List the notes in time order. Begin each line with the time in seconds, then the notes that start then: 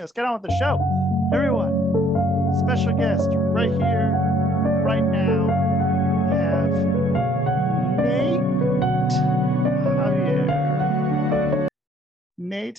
0.48 F#2 C#3 A3 F#4 C#5 F5
0.69 C#3
0.80 F#5
0.90 F#3
1.11 A3
1.32 C#4 D5
1.52 A3 C#5
1.73 F#3
1.94 C#3 A4
2.15 F#2 F5
2.36 C#3
2.46 F#5
2.57 F#3
2.77 A3
2.98 C#4 D5
3.19 A3 C#5
3.40 F#3
3.61 C#3 B4
3.81 F#2 G#4 F5
4.02 C#3
4.13 F#5
4.23 F#3
4.44 A3
4.65 C#4 D5
4.86 A3 C#5
5.07 F#3
5.27 C#3 A4
5.48 F#2 F5
5.69 C#3
5.80 F#5
5.90 F#3
6.11 A3
6.32 C#4 D5
6.52 A3 C#5
6.73 F#3
6.94 C#3 B4
7.15 B2 D3 B3 F#4 F5
7.36 D3
7.46 F#5
7.57 F#3
7.77 B3
7.98 C#4 D5
8.19 B3 C#5
8.40 F#3
8.61 D3 B4
8.81 B2 F#5
9.02 D3
9.13 F#5
9.23 F#3
9.44 B3
9.65 C#4 D5
9.86 B3 C#5
10.07 F#3
10.27 D3 B4
10.48 D3 A3 A4 F5
10.69 F#3
10.80 F#5
10.90 A3
11.11 D4
11.31 A4 D5
11.52 D4 C#5